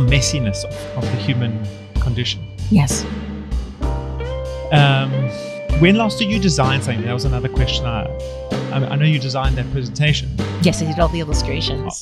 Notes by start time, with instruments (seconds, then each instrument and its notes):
0.07 fingered electric bass G1, upright piano D4 F4 A4, kick, closed hi-hat
0.11 upright piano B4, electric slide guitar D5
0.71 snare, closed hi-hat
1.01 fingered electric bass G2, snare, closed hi-hat
1.64 closed hi-hat
1.96 fingered electric bass G2, kick, closed hi-hat
2.58 fingered electric bass G1, closed hi-hat
2.89 fingered electric bass D2, snare, closed hi-hat
3.51 kick, closed hi-hat
3.81 fingered electric bass C2, upright piano D4 E4 G4, kick, closed hi-hat
3.85 upright piano A#4
4.20 electric slide guitar C5
4.45 closed hi-hat
4.76 fingered electric bass C3, snare, closed hi-hat
4.80 electric slide guitar C#5
5.13 electric slide guitar D5
5.39 closed hi-hat
5.69 fingered electric bass C3, electric slide guitar D5, kick, snare, closed hi-hat
6.04 electric slide guitar C5
6.31 fingered electric bass C2, electric slide guitar G4, closed hi-hat
6.63 fingered electric bass G2, electric slide guitar E4, snare, closed hi-hat
6.98 electric slide guitar G4
7.25 kick, closed hi-hat
7.56 fingered electric bass C2, upright piano A3 D4 E4 G4, kick, closed hi-hat
7.60 electric slide guitar C5
8.19 closed hi-hat
8.51 fingered electric bass C3, snare, closed hi-hat
9.13 closed hi-hat
9.44 fingered electric bass C3, kick, snare, closed hi-hat
10.07 fingered electric bass C2, closed hi-hat
10.38 fingered electric bass G2, snare, closed hi-hat
10.70 upright piano E5
10.87 upright piano G5
11.01 upright piano A#5, kick, closed hi-hat
11.31 fingered electric bass G1, upright piano B3 D4 F4 A5, kick, closed hi-hat
11.67 electric slide guitar G4